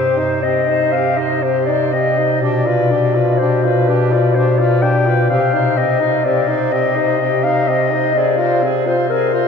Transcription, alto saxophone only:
Already playing: G4
0.19 C5
0.45 G4
0.70 C5
0.95 G4
1.20 C5
1.45 G4
1.71 C5
1.94 G4
2.19 C5
2.43 G4
2.67 B4
2.92 G4
3.17 B4
3.41 G4
3.65 B4
3.89 G4
4.14 B4
4.39 G4
4.61 B4
4.83 G4
5.08 B4
5.31 G4
5.54 C5
5.79 G4
6.02 C5
6.25 G4
6.48 C5
6.73 G4
6.97 C5
7.21 G4
7.45 C5
7.70 G4
7.94 C5
8.16 G#4
8.40 C5
8.64 G#4
8.88 C5
9.13 G#4
9.35 C5

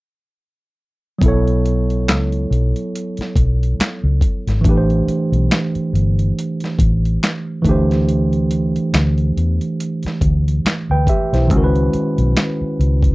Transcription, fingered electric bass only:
1.22 B1
2.09 C#2
2.51 B1
3.18 muted fingered electric bass stroke
3.36 B1
3.79 muted fingered electric bass stroke
4.04 C#2
4.47 G#1
4.65 A1
5.07 muted fingered electric bass stroke
5.32 B1
5.75 muted fingered electric bass stroke
5.93 G1
6.79 A1
7.65 D2
8.94 D2
9.37 E2
10.05 muted fingered electric bass stroke
10.22 D2
10.65 muted fingered electric bass stroke
10.90 D2
11.33 B1
11.51 C#2
11.94 muted fingered electric bass stroke
12.18 B1
12.61 muted fingered electric bass stroke
12.79 C#2

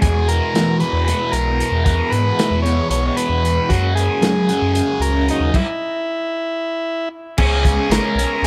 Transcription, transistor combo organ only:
0.02 G#4
0.28 A#4
0.80 B4
1.05 B4
1.32 A#4
1.85 A#4
2.10 B4
2.62 C#5
2.90 C#5
3.07 C#5
3.16 B4
3.69 F#4
3.95 G#4
4.74 G#4
5.01 A#4
5.31 D#4
5.55 E4
7.38 G#4
7.92 A#4

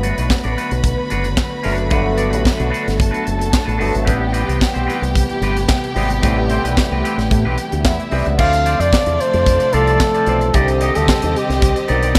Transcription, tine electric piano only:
Already playing: D3 F#3 A3 B3
1.64 D3 F#3 A3 D4
1.91 D3 F#3 A3 B3
3.80 D3 F#3 A3 B3
4.07 C3 E3 G3 B3
5.94 C3 E3 G3 B3
6.22 C3 E3 G3 A3
8.11 C3 E3 G3 B3
8.37 D3 F3 A3 C4
9.72 F3 A3 C4 E4
10.27 E3 F3 A3 C4
10.53 D3 D#3 G3 C4
11.88 D3 D#3 G3 C4

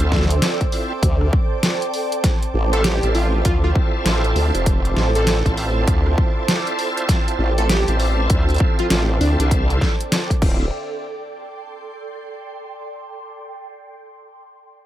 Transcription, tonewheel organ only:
Already playing: C4 E4 F4 A4
0.72 C4 E4 F4 A4
2.73 C4 E4 F4 A4
3.03 C4 E4 F4 A4
5.15 C4 E4 F4 A4
5.46 C4 E4 F4 A4
7.58 C4 E4 F4 A4
7.88 C4 E4 F4 A4
10.42 C4 E4 F4 A4

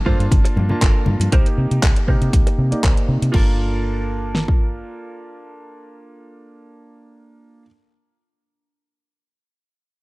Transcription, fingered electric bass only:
0.06 G2
0.19 G2
0.32 G1
0.56 G2
0.82 G1
1.07 G2
1.20 G2
1.32 C2
1.58 C3
1.71 C3
1.83 C2
2.08 C3
2.21 C3
2.33 C2
2.58 C3
2.72 muted fingered electric bass stroke
2.84 C2
3.08 C3
3.22 C3
3.34 G1

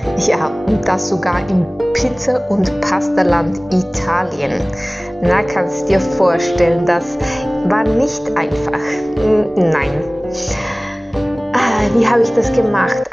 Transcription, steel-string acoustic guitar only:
0.04 G2 D3 B3 F4 G4
0.44 B3
0.69 G2
1.10 G4
1.34 G2
1.80 A#4
1.99 G2 D4
2.65 G2 D4
3.29 G2
3.70 B3
3.96 G2
4.35 B3
4.60 G2
5.00 F4
5.26 D3 F#3 C4 D4 A4
5.91 D3 C4
6.12 D4
6.34 F4
6.55 D3
6.96 C4
7.00 D4
7.20 D3 C4
7.44 D4
7.61 C4
7.85 D3
8.27 A3
8.52 D3
8.93 F#4
9.17 D3
9.59 C4
9.83 E3
10.24 F#3
10.48 G2
11.14 G2 D4
11.37 D4
11.55 B3
11.60 G4
11.80 C3
12.20 A#3 D4
12.44 C3 C4
12.66 C4
12.86 A#3

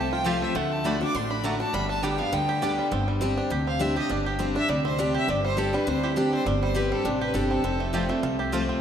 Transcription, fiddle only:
Already playing: A5
0.13 G5
0.27 F5
0.42 E5
0.55 F#5
0.72 A5
0.85 B5
1.02 D6
1.15 C6
1.30 B5
1.44 A#5
1.60 A5
1.73 B5
1.90 A5
2.02 G5
2.18 F5
2.33 G5
3.67 F5
3.81 E5
3.97 D#5
4.11 D5
4.27 G4
4.40 C5
4.56 E5
4.69 D5
4.85 C5
4.99 D5
5.16 E5
5.30 D5
5.43 C5
5.58 A4
5.74 B4
5.88 C5
6.04 E4
6.17 G4
6.33 C5
6.46 D5
6.62 C5
6.76 B4
6.92 A4
7.05 G4
7.20 B4
7.34 A4
7.50 A4

